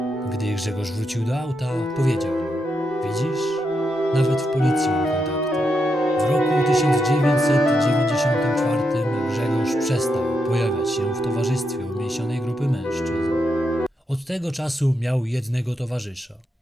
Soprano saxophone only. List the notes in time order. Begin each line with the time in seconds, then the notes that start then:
Already playing: D#5
1.69 B4
2.17 C5
2.64 B4
3.59 F#5
3.65 E5
4.59 F#5
5.04 D#5
5.52 C#5
5.95 C5
6.38 B4
7.23 D5
7.66 E5
8.11 D5
8.34 B4
8.57 C5
9.03 B4
9.74 A4
9.97 C5
10.92 B4
12.84 B4
13.31 C5
13.79 B4